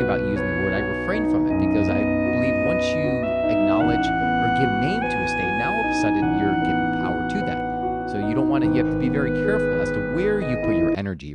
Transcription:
Already playing: grand piano B1 B3, clarinet B4
0.00 grand piano F#4
0.36 grand piano B4, clarinet C#5
0.76 grand piano F#4
1.13 grand piano D#4
1.50 grand piano F#2, clarinet D#5
1.88 grand piano B3
2.26 grand piano F#4
2.65 grand piano B4
3.04 grand piano F#4
3.23 clarinet E5
3.43 grand piano D#4
3.81 grand piano A1, clarinet F#5
4.21 grand piano B3
4.63 grand piano F#4
5.02 grand piano B4, clarinet G#5
5.44 grand piano F#4
5.84 grand piano D#4
6.22 grand piano A1, clarinet F#5
6.62 grand piano B3
7.01 grand piano F#4
7.41 grand piano B4
7.83 grand piano F#4
8.22 grand piano D#4
8.63 grand piano G#1, clarinet B4
9.04 grand piano B3
9.44 grand piano G#4
9.84 grand piano B4
10.23 grand piano G#4
10.41 clarinet D#5
10.63 grand piano E4

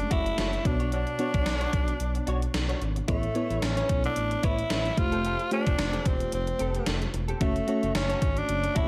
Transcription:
Already playing: fm electric piano G#3 A3 C#4 F#4 G#4, tenor saxophone D4
0.11 analog synth bass F#1, tenor saxophone E4, clean electric guitar F#4 A4 C#5, kick, closed hi-hat
0.26 muted clean electric guitar stroke, closed hi-hat
0.38 analog synth bass F#1, clean electric guitar F#4 A4 C#5, snare, closed hi-hat
0.53 muted clean electric guitar stroke, closed hi-hat
0.65 analog synth bass B1, fm electric piano B2 B3 D4 F#4 C#5, tenor saxophone D4, muted clean electric guitar stroke, kick, closed hi-hat
0.80 clean electric guitar D4 F#4 C#5, closed hi-hat
0.92 clean electric guitar D4 F#4 C#5, tenor saxophone D4, closed hi-hat
1.07 closed hi-hat
1.18 fm electric piano B3 D4 F#4 C#5, clean electric guitar D4 F#4 C#5, closed hi-hat
1.34 analog synth bass B1, clean electric guitar D4 F#4 C#5, kick, closed hi-hat
1.46 analog synth bass B1, muted clean electric guitar stroke, snare, closed hi-hat
1.60 clean electric guitar D4 F#4 C#5, closed hi-hat
1.73 analog synth bass B1, muted clean electric guitar stroke, kick, closed hi-hat
1.88 muted clean electric guitar stroke, closed hi-hat
2.00 analog synth bass B1, closed hi-hat
2.15 muted clean electric guitar stroke, closed hi-hat
2.27 analog synth bass B1, clean electric guitar D4 F#4 C#5, closed hi-hat
2.42 muted clean electric guitar stroke, closed hi-hat
2.54 analog synth bass B1, muted clean electric guitar stroke, snare, closed hi-hat
2.69 clean electric guitar D4 F#4 C#5, closed hi-hat
2.81 analog synth bass G#1, muted clean electric guitar stroke, closed hi-hat
2.96 muted clean electric guitar stroke, closed hi-hat
3.08 analog synth bass A1, fm electric piano A2 B3 E4 A4 C#5, tenor saxophone A3, clean electric guitar E4 B4 C#5, kick, closed hi-hat
3.23 closed hi-hat
3.35 fm electric piano B3 E4 A4 C#5, clean electric guitar E4 B4 C#5, closed hi-hat
3.50 analog synth bass A1, clean electric guitar E4 B4 C#5, closed hi-hat
3.62 analog synth bass A1, tenor saxophone C#4, muted clean electric guitar stroke, snare, closed hi-hat
3.77 clean electric guitar E4 B4 C#5, closed hi-hat
3.89 analog synth bass B1, muted clean electric guitar stroke, kick, closed hi-hat
4.04 tenor saxophone D4, muted clean electric guitar stroke, closed hi-hat
4.16 analog synth bass A1, closed hi-hat
4.31 muted clean electric guitar stroke, closed hi-hat
4.43 analog synth bass A1, clean electric guitar E4 B4 C#5, tenor saxophone E4, kick, closed hi-hat
4.58 muted clean electric guitar stroke, closed hi-hat
4.70 analog synth bass A1, clean electric guitar E4 B4 C#5, snare, closed hi-hat
4.85 muted clean electric guitar stroke, closed hi-hat
4.97 analog synth bass F1, fm electric piano A3 F4 G4 C5, tenor saxophone F4, muted clean electric guitar stroke, kick, closed hi-hat
5.12 clean electric guitar C4 G4 A4, closed hi-hat
5.24 clean electric guitar C4 G4 A4, closed hi-hat
5.39 closed hi-hat
5.51 fm electric piano A3 F4 G4 C5, clean electric guitar C4 G4 A4, tenor saxophone D4, closed hi-hat
5.66 analog synth bass F1, clean electric guitar C4 G4 A4, kick, closed hi-hat
5.79 analog synth bass F1, snare, closed hi-hat
5.93 clean electric guitar C4 G4 A4, closed hi-hat
6.05 analog synth bass E1, tenor saxophone C4, muted clean electric guitar stroke, kick, closed hi-hat
6.20 muted clean electric guitar stroke, closed hi-hat
6.32 analog synth bass F1, tenor saxophone C4, muted clean electric guitar stroke, closed hi-hat
6.47 muted clean electric guitar stroke, closed hi-hat
6.59 analog synth bass F1, clean electric guitar C4 G4 A4, closed hi-hat
6.74 clean electric guitar C4 G4 A4, closed hi-hat
6.86 analog synth bass F1, clean electric guitar C4 G4 A4, snare, closed hi-hat
7.01 muted clean electric guitar stroke, closed hi-hat
7.13 analog synth bass E1, muted clean electric guitar stroke, closed hi-hat
7.28 clean electric guitar C4 G4 A4, closed hi-hat
7.40 analog synth bass F#1, fm electric piano A3 C#4 F#4 C#5, tenor saxophone A3, clean electric guitar F#4 A4 C#5, kick, closed hi-hat
7.56 closed hi-hat
7.67 fm electric piano A3 C#4 F#4 C#5, clean electric guitar F#4 A4 C#5, closed hi-hat
7.82 analog synth bass F#1, clean electric guitar F#4 A4 C#5, closed hi-hat
7.95 analog synth bass F#1, tenor saxophone C#4, muted clean electric guitar stroke, snare, closed hi-hat
8.09 clean electric guitar F#4 A4 C#5, closed hi-hat
8.21 analog synth bass G#1, muted clean electric guitar stroke, kick, closed hi-hat
8.36 tenor saxophone D4, muted clean electric guitar stroke, closed hi-hat
8.48 analog synth bass F#1, closed hi-hat
8.63 muted clean electric guitar stroke, closed hi-hat
8.75 analog synth bass F#1, tenor saxophone E4, clean electric guitar F#4 A4 C#5, kick, closed hi-hat

